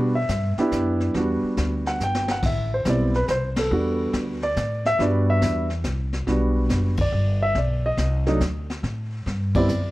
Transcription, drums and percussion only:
0.29 kick, snare, hi-hat pedal
0.58 snare
0.72 kick, snare, hi-hat pedal
1.00 snare
1.14 brush sweep, kick, snare
1.57 kick, snare, hi-hat pedal
1.86 snare
2.00 snare, hi-hat pedal
2.15 snare
2.28 snare
2.42 brush sweep, kick, snare, crash
2.85 kick, snare, hi-hat pedal
3.14 snare
3.28 kick, snare, hi-hat pedal
3.56 snare, ride
3.71 brush sweep
4.13 kick, snare, hi-hat pedal
4.42 snare
4.56 kick, snare, hi-hat pedal
4.85 snare
4.99 brush sweep, kick, snare
5.41 kick, snare, hi-hat pedal
5.70 snare
5.83 kick, snare, hi-hat pedal
6.13 snare
6.27 brush sweep, kick, snare
6.70 kick, snare, hi-hat pedal
6.97 kick, ride
7.55 brush sweep, kick, snare
7.98 kick, snare, hi-hat pedal
8.26 snare
8.40 kick, snare, hi-hat pedal
8.70 snare
8.83 brush sweep, kick, snare
9.26 kick, snare
9.55 kick, ride
9.68 hi-hat pedal

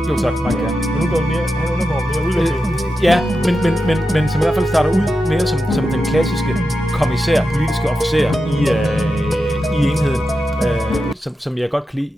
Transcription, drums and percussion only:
0.04 cabasa
0.18 mid tom, cabasa
0.36 cabasa
0.50 cabasa
0.69 cabasa
0.83 cabasa
1.01 mid tom, cabasa
1.15 cabasa
1.34 cabasa
1.48 cabasa
1.66 cabasa
1.80 mid tom, cabasa
1.99 cabasa
2.13 cabasa
2.32 cabasa
2.46 cabasa
2.64 mid tom, cabasa
2.78 cabasa
2.97 cabasa
3.11 cabasa
3.29 mid tom, cabasa
3.44 cabasa
3.62 cabasa
3.77 cabasa
3.95 cabasa
4.09 mid tom, cabasa
4.28 cabasa
4.42 cabasa
4.60 cabasa
4.74 cabasa
4.93 mid tom, cabasa
5.07 cabasa
5.25 cabasa
5.40 cabasa
5.58 cabasa
5.72 mid tom, cabasa
5.91 cabasa
6.05 cabasa
6.23 cabasa
6.38 cabasa
6.56 mid tom, cabasa
6.70 cabasa
6.89 cabasa
7.03 cabasa
7.21 cabasa
7.35 mid tom, cabasa
7.54 cabasa
7.68 cabasa
7.86 cabasa
8.01 cabasa
8.19 mid tom, cabasa
8.33 cabasa
8.52 cabasa
8.66 cabasa
8.84 cabasa
8.98 mid tom, cabasa
9.17 cabasa
9.31 cabasa
9.50 cabasa
9.64 cabasa
9.82 mid tom, cabasa
9.96 cabasa
10.15 cabasa
10.29 cabasa
10.47 cabasa
10.61 mid tom, cabasa
10.80 cabasa
10.94 cabasa

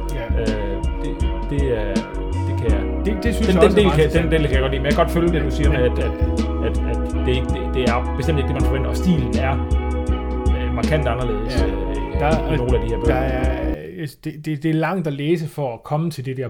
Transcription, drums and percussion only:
0.10 closed hi-hat
0.30 kick
0.46 snare, closed hi-hat
0.83 kick, closed hi-hat
1.04 closed hi-hat
1.20 kick, closed hi-hat
1.42 snare
1.58 kick, closed hi-hat
1.96 snare, closed hi-hat
2.14 closed hi-hat
2.33 open hi-hat
2.68 kick, closed hi-hat
3.06 closed hi-hat
3.26 kick
3.42 snare, closed hi-hat
3.79 kick, closed hi-hat
3.99 closed hi-hat
4.15 kick, closed hi-hat
4.38 snare
4.53 kick, closed hi-hat
4.91 snare, closed hi-hat
5.09 closed hi-hat
5.27 closed hi-hat
5.64 kick, closed hi-hat
6.01 closed hi-hat
6.21 kick
6.37 snare, closed hi-hat
6.75 kick, closed hi-hat
6.94 closed hi-hat
7.10 closed hi-hat
7.34 snare
7.49 kick, closed hi-hat
7.87 snare, closed hi-hat
8.05 closed hi-hat
8.24 closed hi-hat
8.60 kick, closed hi-hat
8.97 closed hi-hat
9.17 kick
9.33 snare, closed hi-hat
9.71 kick, closed hi-hat
9.91 closed hi-hat
10.07 kick, closed hi-hat
10.31 snare
10.46 kick, closed hi-hat
10.83 snare, closed hi-hat
11.02 closed hi-hat
11.21 closed hi-hat
11.57 kick, closed hi-hat
11.95 closed hi-hat
12.15 kick
12.31 snare, closed hi-hat
12.68 kick, closed hi-hat
12.89 closed hi-hat
13.05 kick, closed hi-hat
13.28 snare
13.43 kick, closed hi-hat

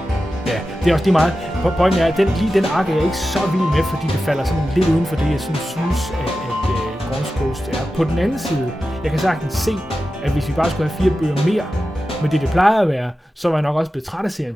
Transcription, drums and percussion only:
0.09 kick, ride
0.32 kick, ride
0.46 snare, ride
0.68 ride
0.82 kick, ride
1.04 ride
1.18 snare, ride
1.41 ride
1.54 kick, ride
1.77 kick, ride
1.91 snare, ride
2.14 ride
2.27 kick, ride
2.50 ride
2.63 snare, ride
2.86 ride
3.00 kick, ride
3.22 kick, ride
3.36 snare, ride
3.58 ride
3.72 kick, ride
3.95 ride
4.08 snare, ride
4.31 ride
4.45 kick, ride
4.67 kick, ride
4.81 snare, ride
5.04 ride
5.18 kick, ride
5.40 ride
5.54 snare, ride
5.77 ride
5.90 kick, ride
6.13 kick, ride
6.26 snare, ride
6.49 snare, ride
6.63 kick, snare
6.75 snare
6.99 snare
7.12 snare
7.24 snare
7.36 kick, closed hi-hat
7.58 kick, closed hi-hat
7.73 snare, closed hi-hat
7.95 snare, closed hi-hat
8.09 kick, closed hi-hat
8.32 closed hi-hat
8.45 snare, closed hi-hat
8.67 closed hi-hat
8.81 kick, closed hi-hat
9.04 kick, closed hi-hat
9.18 snare, closed hi-hat
9.40 closed hi-hat
9.54 kick, closed hi-hat
9.76 closed hi-hat
9.90 snare, closed hi-hat
10.13 closed hi-hat
10.27 kick, closed hi-hat
10.49 kick, closed hi-hat
10.63 snare, closed hi-hat
10.86 closed hi-hat
11.00 kick, closed hi-hat
11.22 closed hi-hat
11.36 snare, closed hi-hat
11.59 closed hi-hat
11.73 kick, closed hi-hat
11.95 kick, closed hi-hat
12.09 snare, closed hi-hat
12.32 snare, closed hi-hat
12.45 kick, closed hi-hat

